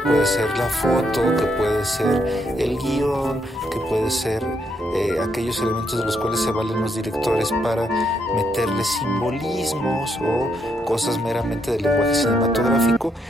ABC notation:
X:1
M:3/4
L:1/16
Q:1/4=153
K:C
V:1 name="Flute"
d4 g8 | e8- e2 e f | g3 c' a3 g a3 b | c'2 a4 g2 g2 a b |
c'3 f' d'3 c' d'3 e' | f'2 d'4 c'2 c'2 z2 | [K:Bb] a3 d' b3 a b3 c' | b3 d' c'3 b c'2 d f |
g3 c' a3 g a2 b2 | a4 b4 z4 | d4 B3 A B4 |]
V:2 name="Oboe"
B4 G3 E F2 G2 | A4 G6 z2 | z4 e4 e4 | z4 c4 c4 |
z4 c4 c4 | z4 c4 c4 | [K:Bb] z4 d4 d4 | z4 d4 d4 |
z4 c4 c4 | z4 d4 d4 | d4 B3 A B4 |]
V:3 name="Clarinet"
D2 z6 C2 z2 | C2 z6 B,2 z2 | z4 G4 G4 | z4 G4 G4 |
z4 F4 F4 | z4 F4 F4 | [K:Bb] z4 F4 F4 | z4 D4 D4 |
z4 E4 E4 | z4 D4 D4 | D4 B,3 A, B,4 |]
V:4 name="French horn"
D,2 z6 F,2 z2 | E,2 z6 D,2 z2 | z4 C4 C4 | z4 C4 C4 |
z4 A,4 A,4 | z4 A,4 A,4 | [K:Bb] z4 A,4 A,4 | z4 G,4 G,4 |
z4 G,4 F,4 | z4 F,4 F,4 | D4 B,3 A, B,4 |]
V:5 name="Bassoon" clef=bass
G,,4 z4 A,,4 | G,,4 z4 G,,4 | C,,4 z8 | E,,4 z8 |
F,,4 z8 | A,,4 z8 | [K:Bb] D,,4 z8 | G,,4 z8 |
E,,4 z4 F,,4 | B,,4 z8 | D,4 B,,3 A,, B,,4 |]